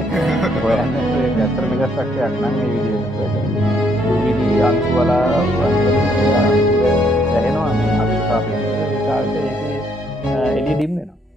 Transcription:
Already playing: C#3 G#3 C#4
0.08 E1 E2 D#3 B3 E4 C#5 G#5
0.20 G#4 E5
0.29 E3 E4 C#5 G#5
0.40 G#4 E5
0.50 E3 C#4 E4 C#5 G#5
0.60 G#4 E5
0.70 E3 E4 C#5 G#5
0.81 G#4 E5
0.92 F#1 F#2 D#3 B3 F#4 C#5 F#5
1.03 A4 D#5
1.12 C#3 F#4 C#5 F#5
1.24 A4 D#5
1.34 C#3 A3 C#4 F#4 C#5 F#5
1.46 A4 D#5
1.56 A2 C#3 F#3 F#4 C#5 F#5
1.68 A4 D#5
1.78 G#1 G#2 C#3 G#3 D#4 C#5
1.90 G#4 D#5
2.01 D#3 D#4 C#5
2.12 G#4 D#5
2.23 C#4 D#4 C#5
2.34 G#4 D#5
2.45 D#3 D#4 C#5
2.56 G#4 D#5
2.66 G#2 D#4 C5 G#5
2.75 G#2 G#4 D#5
2.83 G#2
2.89 G#2 D#3 D#4 C5 G#5
2.99 G#2 G#4 D#5
3.07 G#2 D#4 C5
3.11 G#2 C4 G#5
3.22 G#2 G#4 D#5
3.31 G#2 D#3 D#4 C5 G#5
3.37 G#2 C#3
3.41 C#4 G#4 D#5
3.46 G#2 E4
3.50 G#4
3.55 G#1 G#2 G#3 E4 G#4
3.97 A1 A2 A3 C#4 A4
4.38 G#1 G#2 G#3 E4 G#4
4.80 E1 E2 E3 E4
5.03 C#3
5.07 C#4
5.12 F4
5.16 B4
5.21 F1 F2 F3 F4
5.41 F#1 F#2 F#3 F#4
5.61 G#1 G#2 G#3 C#4 G#4
5.84 F#2
5.89 C#4
5.93 F#4
5.98 A4
6.02 B3
6.44 A3
6.66 E2
6.70 C#4
6.75 G#4
6.79 B4 C#5
6.83 E1 E2 G#3 C#5 G#5
7.24 C#5 G#5
7.48 A2
7.52 C#4
7.57 F#4
7.61 C#5
7.66 A1 A2 C#4 A4 F#5
8.07 C#4 F#4 C#5 F#5
8.30 G#2 A4
8.38 D#4
8.42 G#4
8.47 C5
8.51 G#1 G#2 C4 G#4 C5 D#5 G#5
8.94 D#5
9.37 C4 E5
9.80 D#5
10.06 C#3
10.10 E4
10.15 G#4
10.19 C#4 G#4 C#5 E5
10.24 C#2 C#3 E5 G#5
10.44 C#2 C#3 C#5 E5 G#5
10.65 C#2 C#3 A4 C#5 E5 G#5

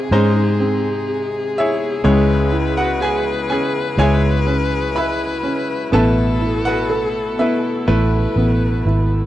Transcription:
Already playing: G#1 G#2 C3 G#3 C4 D#4 G#4 C5
0.11 G#2 G#3 C#4 D#4 C5
0.36 D#4
0.60 C4
1.58 E4 G#4 C#5 E5
2.04 C#2 C#3 G#3 E4 B4 C#5
2.52 E4
2.77 F#4 F#5
3.01 G#4 G#5
3.50 C#4 G#4 G#5
3.97 C#2 F#3 G#3 E4 G#4 C#5 E5 G#5
4.46 C#4
4.95 E4 B4 E5 B5
5.43 C#4
5.92 A1 B2 A3 B3 E4 A4 B4 E5 A5
6.41 E4
6.65 F#4 B4 F#5
6.90 A4
7.39 B3 E4 B4 E5
7.87 A1 A3 E4 B4
8.36 A1 B3
8.85 G#1 E4

